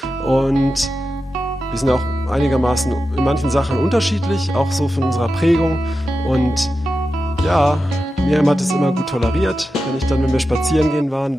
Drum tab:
CC |-------|-------|-------|-------|
HH |-------|-------|-------|-------|
SD |-------|-------|-------|-------|
BD |-------|-------|-------|-------|

CC |x------|-------|
HH |-xxxxxx|xxxxxxx|
SD |-------|--o----|
BD |o--o---|o--o---|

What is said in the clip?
und wir sind auch einigermaßen in manchen Sachen unterschiedlich, auch so von unserer Prägung. Und ja, die Miriam hat es immer gut toleriert, wenn ich dann, wenn wir spazieren gehen waren,